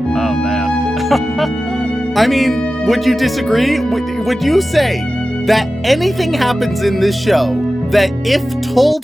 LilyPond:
<<
  \new Staff \with { instrumentName = "Violin" } { \time 4/4 \key e \mixolydian \tempo 4 = 54 gis''4 fis''4 dis''4 cis''8 b'8 | fis''4 e''2 r4 | }
  \new Staff \with { instrumentName = "Cello" } { \time 4/4 \key e \mixolydian b4 a4 b2 | gis4 gis4. b8 cis'4 | }
  \new Staff \with { instrumentName = "Grand piano" } { \clef bass \time 4/4 \key e \mixolydian dis,16 dis16 b16 a'16 dis,16 dis16 b16 a'16 dis,16 dis16 b16 a'16 dis,16 dis16 b16 a'16 | e,16 b,16 b16 gis'16 e,16 b,16 b16 gis'16 e,16 b,16 b16 gis'16 e,16 b,16 b16 gis'16 | }
>>